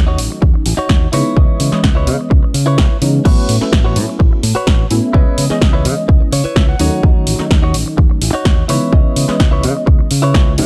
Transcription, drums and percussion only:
0.18 open hi-hat
0.42 kick
0.66 open hi-hat
0.89 kick, snare
1.13 open hi-hat
1.37 kick
1.60 open hi-hat
1.72 snare
1.84 kick, snare
2.07 open hi-hat
2.31 kick
2.54 open hi-hat
2.78 kick, snare
3.02 open hi-hat
3.25 kick, crash
3.49 open hi-hat
3.61 snare
3.73 kick, snare
3.96 open hi-hat
4.20 kick
4.43 open hi-hat
4.67 kick, snare
4.91 open hi-hat
5.14 kick
5.38 open hi-hat
5.50 snare
5.62 kick, snare
5.85 open hi-hat
6.09 kick
6.33 open hi-hat
6.56 kick, snare
6.79 open hi-hat
7.03 kick
7.27 open hi-hat
7.39 snare
7.51 kick, snare
7.74 open hi-hat
7.98 kick
8.22 open hi-hat
8.45 kick, snare
8.69 open hi-hat
8.93 kick
9.16 open hi-hat
9.29 snare
9.40 kick, snare
9.63 open hi-hat
9.87 kick
10.11 open hi-hat
10.34 kick, snare
10.58 open hi-hat

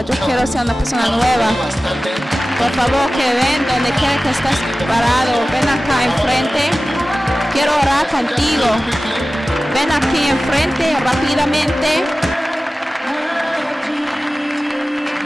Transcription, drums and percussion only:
0.12 kick, snare, clap, closed hi-hat
0.26 closed hi-hat
0.39 closed hi-hat
0.53 closed hi-hat
0.67 kick, closed hi-hat
0.81 closed hi-hat
0.95 closed hi-hat
1.08 closed hi-hat
1.22 kick, snare, clap, closed hi-hat
1.36 closed hi-hat
1.49 open hi-hat
1.63 closed hi-hat
1.77 kick, closed hi-hat
1.91 closed hi-hat
2.04 closed hi-hat
2.18 closed hi-hat
2.32 kick, snare, clap, closed hi-hat
2.46 closed hi-hat
2.59 closed hi-hat
2.73 closed hi-hat
2.87 kick, closed hi-hat
3.01 closed hi-hat
3.15 closed hi-hat
3.28 closed hi-hat
3.42 kick, snare, clap, closed hi-hat
3.56 closed hi-hat
3.69 open hi-hat
3.84 closed hi-hat
3.97 kick, closed hi-hat
4.11 closed hi-hat
4.25 closed hi-hat
4.38 closed hi-hat
4.52 kick, snare, clap, closed hi-hat
4.66 closed hi-hat
4.80 closed hi-hat
4.93 closed hi-hat
5.07 kick, closed hi-hat
5.21 closed hi-hat
5.35 closed hi-hat
5.48 closed hi-hat
5.62 kick, snare, clap, closed hi-hat
5.76 closed hi-hat
5.90 open hi-hat
6.04 closed hi-hat
6.17 kick, closed hi-hat
6.31 closed hi-hat
6.45 closed hi-hat
6.58 closed hi-hat
6.72 kick, snare, clap, closed hi-hat
6.86 closed hi-hat
7.00 closed hi-hat
7.13 closed hi-hat
7.27 kick, closed hi-hat
7.41 closed hi-hat
7.55 closed hi-hat
7.68 closed hi-hat
7.82 kick, snare
8.37 kick, closed hi-hat, crash
8.51 closed hi-hat
8.65 closed hi-hat
8.78 closed hi-hat
8.92 kick, snare, clap, closed hi-hat
9.06 closed hi-hat
9.20 closed hi-hat
9.33 closed hi-hat
9.47 kick, closed hi-hat
9.61 closed hi-hat
9.75 closed hi-hat
9.89 closed hi-hat
10.02 kick, snare, clap, closed hi-hat
10.16 closed hi-hat
10.30 open hi-hat
10.44 closed hi-hat
10.58 kick, closed hi-hat
10.71 closed hi-hat
10.85 closed hi-hat
10.99 closed hi-hat
11.13 kick, snare, clap, closed hi-hat
11.26 closed hi-hat
11.40 closed hi-hat
11.53 closed hi-hat
11.68 kick, closed hi-hat
11.82 closed hi-hat
11.96 closed hi-hat
12.09 closed hi-hat
12.23 kick, snare, clap, closed hi-hat

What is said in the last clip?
Yo quiero ser una persona nueva. Por favor, que ven donde quiera que estés parado. Ven acá enfrente. Quiero orar contigo. Ven aquí enfrente rápidamente.